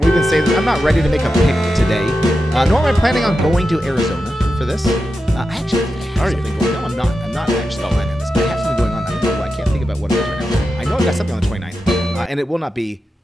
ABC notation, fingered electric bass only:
X:1
M:4/4
L:1/8
Q:"Swing" 1/4=137
K:Am
V:1 name="Fingered electric bass" clef=bass
A,,, A,,, C,,2 D,,2 F,,2 | A,,, A,,, ^D,,2 E,,,2 ^G,,,2 | A,,, A,,, C,,2 D,,2 C,,2 | A,,, A,,, C,,2 D,,2 C,,2 |
A,,, A,,, C,,2 D,,2 C,,2 | A,,, A,,, C,,2 D,,2 C,,2 | D,, D,, F,,2 G,,2 F,,2 |]